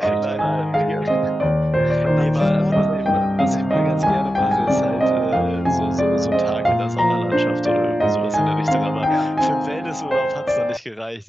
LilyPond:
<<
  \new Staff \with { instrumentName = "Grand piano" } { \time 4/4 \key aes \lydian \tempo 4 = 90 ees''8 aes''8 f''8 ees''8 d''8 c''16 d''16 c''8 d''8 | ees''8 g''8 f''8 ees''8 aes''8 g''16 aes''16 d''8 ees''8 | f''8 aes''8 d''8 ees''8 f''8 bes''8 c''8 d''8 | ees''8 aes''8 f''8 g''8 aes''4 c''8 d''8 | }
  \new Staff \with { instrumentName = "Grand piano" } { \clef bass \time 4/4 \key aes \lydian aes,8 ees8 aes8 c'8 ees,8 bes,8 ees8 g8 | c,8 g,8 c8 ees8 c,8 aes,8 c8 c'8 | f,8 c8 aes8 c'8 bes,8 f8 d'8 f'8 | aes,8 ees8 c'8 ees'8 c'2 | }
>>